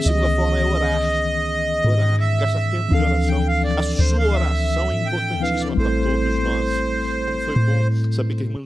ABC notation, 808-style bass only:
X:1
M:4/4
L:1/16
Q:"Swing 16ths" 1/4=84
K:C#phr
V:1 name="808-style bass" clef=bass
C,,8- C,,2 G,,6 | D,,6 D,,4- D,, A,,2- A,,/2 D,,2- D,,/2 | A,,,8- A,,,2 A,,6 |]